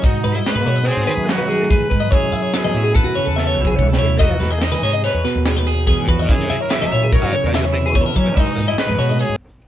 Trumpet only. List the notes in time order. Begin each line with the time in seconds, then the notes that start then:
0.05 D#4
0.36 E4
0.46 B4
0.87 G#4
1.31 F#4
1.71 B4
2.13 G#4
2.55 G#4
2.96 B4
3.39 A4
3.99 E4
4.21 F#4
4.52 G#4
4.62 D#5
5.04 B4
6.08 F#4
6.30 G#4
6.61 A#4
6.72 E5
7.14 C#5
8.17 C#4
8.38 D#4
8.68 E4
8.79 B4
9.20 G#4